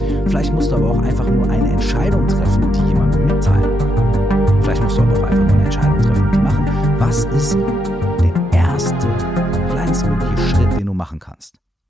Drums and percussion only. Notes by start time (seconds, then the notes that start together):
0.09 high conga, shaker
0.26 shaker
0.43 shaker
0.60 high conga, shaker
0.76 shaker
0.93 shaker
1.10 shaker
1.27 high conga, shaker
1.44 shaker
1.61 shaker
1.78 high conga, shaker
1.95 shaker
2.11 shaker
2.28 shaker
2.45 high conga, shaker
2.62 shaker
2.79 shaker
2.95 high conga, shaker
3.12 shaker
3.29 shaker
3.46 shaker
3.63 high conga, shaker
3.80 shaker
3.97 shaker
4.14 high conga, shaker
4.30 shaker
4.47 shaker
4.64 shaker
4.81 high conga, shaker
4.98 shaker
5.15 shaker
5.32 high conga, shaker
5.49 shaker
5.66 shaker
5.82 shaker
5.99 high conga, shaker
6.16 shaker
6.33 shaker
6.50 high conga, shaker
6.67 shaker
6.83 shaker
7.00 shaker
7.17 high conga, shaker
7.34 shaker
7.51 shaker
7.68 high conga, shaker
7.85 shaker
8.02 shaker
8.19 shaker
8.35 shaker
8.52 high conga, shaker
8.69 shaker
8.86 shaker
9.03 high conga, shaker
9.19 shaker
9.36 shaker
9.53 shaker
9.70 high conga, shaker
9.87 shaker
10.04 shaker
10.20 high conga, shaker
10.37 shaker
10.54 shaker
10.71 shaker